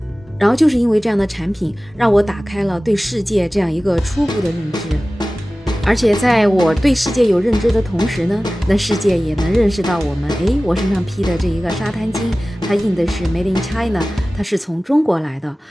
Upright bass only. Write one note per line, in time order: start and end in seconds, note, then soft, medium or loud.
0.09 0.23 G1 medium
0.27 0.66 G#1 medium
0.73 1.13 D#2 medium
1.19 1.59 A#1 medium
1.64 1.90 G#1 medium
1.94 2.09 C2 medium
2.12 2.57 C#2 medium
2.57 2.98 D#2 medium
3.04 3.44 B1 medium
3.51 3.77 C#2 medium
3.79 3.94 F1 medium
3.98 4.23 F#1 loud
4.26 4.41 G#1 medium
4.42 4.83 A#1 medium
4.91 5.30 C#2 medium
5.35 5.61 G1 medium
5.66 5.81 G#1 medium
5.83 6.08 A1 loud
6.12 6.29 F#1 loud
6.29 6.69 C#2 medium
6.77 7.22 B1 loud
7.22 7.47 G#1 loud
7.53 7.67 A1 medium
7.69 7.94 G#1 loud
7.97 8.12 C2 medium
8.14 8.54 A#1 loud
8.62 9.01 G#1 loud
9.08 9.33 B1 loud
9.38 9.52 C2 medium
9.54 9.79 C#2 loud
9.85 9.99 D#2 medium
10.01 10.40 C#2 medium
10.47 10.87 B1 medium
10.93 11.32 G#1 medium
11.40 11.65 F#1 loud
11.69 11.83 F1 medium
11.85 12.11 A#1 medium
12.15 12.30 G#1 medium
12.32 12.71 A#1 loud
12.78 13.04 C#2 medium
13.08 13.22 D2 medium
13.25 13.50 D#2 loud
13.53 13.68 B1 medium
13.70 14.10 C#2 loud
14.17 14.43 F#1 loud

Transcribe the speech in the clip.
然后就是因为这样的产品，让我打开了对世界这样一个初步的认知。而且在我对世界有认知的同时呢，那世界也能认识到我们。诶，我身上披的这一个沙滩巾，它印的是 Made in China，它是从中国来的。